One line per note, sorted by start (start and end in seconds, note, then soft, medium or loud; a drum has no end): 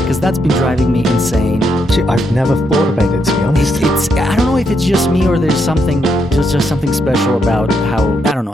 0.00 0.19 F1 loud
0.00 0.16 F3 medium
0.00 0.16 C4 medium
0.00 0.16 A4 loud
0.22 0.47 C2 medium
0.22 0.43 F3 medium
0.22 0.43 C4 medium
0.22 0.43 A4 medium
0.22 closed hi-hat medium
0.50 0.75 F1 medium
0.50 0.71 F3 medium
0.50 0.65 C4 medium
0.50 0.71 C4 medium
0.50 0.66 F4 medium
0.50 0.71 A4 medium
0.50 0.66 A4 medium
0.50 snare loud
0.50 closed hi-hat medium
0.78 1.26 A1 medium
0.78 0.99 F3 medium
0.78 0.99 C4 medium
0.78 0.99 A4 medium
0.78 kick medium
0.78 closed hi-hat medium
1.05 1.26 F3 loud
1.05 1.27 C4 medium
1.05 1.27 A4 loud
1.05 snare loud
1.05 closed hi-hat medium
1.33 1.58 F1 medium
1.33 1.54 F3 medium
1.33 1.54 C4 medium
1.33 1.54 A4 medium
1.33 kick medium
1.33 closed hi-hat medium
1.61 1.86 F1 medium
1.61 1.82 F3 medium
1.61 1.76 C4 medium
1.61 1.82 C4 medium
1.61 1.76 F4 medium
1.61 1.82 A4 medium
1.61 1.77 A4 medium
1.61 snare loud
1.61 closed hi-hat medium
1.76 snare soft
1.88 2.36 G1 medium
1.88 2.34 G3 medium
1.88 2.34 D4 medium
1.88 2.34 A#4 medium
1.88 kick loud
1.88 closed hi-hat medium
2.17 snare loud
2.17 closed hi-hat medium
2.44 2.68 D2 medium
2.44 2.65 G3 medium
2.44 2.65 D4 medium
2.44 2.65 A#4 medium
2.44 closed hi-hat medium
2.72 2.96 G2 medium
2.72 2.92 G3 medium
2.72 2.92 D4 medium
2.72 2.87 D4 medium
2.72 2.87 G4 medium
2.72 2.92 A#4 medium
2.72 2.87 A#4 medium
2.72 snare loud
2.72 closed hi-hat medium
3.00 3.47 A#1 medium
3.00 3.20 G3 medium
3.00 3.20 D4 medium
3.00 3.20 A#4 medium
3.00 kick medium
3.00 closed hi-hat medium
3.27 3.47 G3 loud
3.27 3.47 D4 medium
3.27 3.48 A#4 loud
3.27 snare loud
3.27 closed hi-hat medium
3.55 3.79 D2 medium
3.55 3.75 G3 medium
3.55 3.75 D4 medium
3.55 3.76 A#4 medium
3.55 kick medium
3.55 closed hi-hat medium
3.69 closed hi-hat soft
3.82 4.06 F1 medium
3.82 4.03 G3 medium
3.82 3.97 D4 medium
3.82 4.03 D4 medium
3.82 3.98 G4 medium
3.82 4.03 A#4 medium
3.82 3.98 A#4 medium
3.82 snare loud
3.82 closed hi-hat medium
4.10 4.34 G1 medium
4.10 4.31 G3 medium
4.10 4.31 D4 medium
4.10 4.31 A#4 medium
4.10 kick medium
4.10 closed hi-hat medium
4.37 4.62 F1 loud
4.37 4.58 F3 loud
4.37 4.58 C4 medium
4.37 4.58 A4 loud
4.37 kick loud
4.37 snare loud
4.37 closed hi-hat medium
4.65 4.89 C2 medium
4.65 4.86 F3 medium
4.65 4.86 C4 medium
4.65 4.86 A4 medium
4.65 closed hi-hat medium
4.93 5.17 F1 medium
4.93 5.13 F3 medium
4.93 5.08 C4 medium
4.93 5.14 C4 medium
4.93 5.08 F4 medium
4.93 5.14 G4 medium
4.93 5.09 A4 medium
4.93 snare loud
4.93 closed hi-hat medium
5.20 5.69 A1 medium
5.20 5.41 F3 medium
5.20 5.41 C4 medium
5.20 5.41 F4 medium
5.20 kick medium
5.20 closed hi-hat medium
5.48 5.69 F3 loud
5.48 5.69 C4 medium
5.48 5.69 A4 loud
5.48 snare loud
5.48 closed hi-hat medium
5.76 6.00 F1 medium
5.76 5.96 F3 medium
5.76 5.96 C4 medium
5.76 5.96 A4 medium
5.76 kick medium
5.76 closed hi-hat medium
5.91 closed hi-hat soft
6.03 6.28 F1 medium
6.03 6.24 F3 medium
6.03 6.18 C4 medium
6.03 6.24 C4 medium
6.03 6.19 F4 medium
6.03 6.24 A4 medium
6.03 6.19 A4 medium
6.03 snare loud
6.03 closed hi-hat medium
6.18 snare soft
6.31 6.79 G1 medium
6.31 6.76 G3 medium
6.31 6.76 D4 medium
6.31 6.38 A4 medium
6.31 kick medium
6.31 closed hi-hat medium
6.38 6.79 A#4 medium
6.60 snare loud
6.60 closed hi-hat medium
6.86 7.11 D2 medium
6.86 7.07 G3 medium
6.86 7.07 D4 medium
6.86 7.07 A#4 medium
6.86 closed hi-hat medium
7.13 7.38 G2 medium
7.13 7.34 G3 medium
7.13 7.34 D4 medium
7.13 7.29 D4 medium
7.13 7.29 G4 medium
7.13 7.34 A#4 medium
7.13 7.30 A#4 medium
7.13 snare loud
7.13 closed hi-hat medium
7.41 7.90 A#1 medium
7.41 7.62 G3 medium
7.41 7.62 D4 medium
7.41 7.62 A#4 medium
7.41 kick medium
7.41 closed hi-hat medium
7.68 7.89 G3 loud
7.68 7.89 D4 medium
7.68 7.90 A#4 loud
7.68 snare loud
7.68 closed hi-hat medium
7.97 8.22 D2 medium
7.97 8.17 G3 medium
7.97 8.17 D4 medium
7.97 8.18 A#4 medium
7.97 kick medium
7.97 closed hi-hat medium
8.24 8.31 G3 medium
8.24 8.31 D4 medium
8.24 8.31 G4 medium
8.24 8.31 A4 medium
8.24 8.31 A#4 medium
8.24 snare loud
8.24 closed hi-hat medium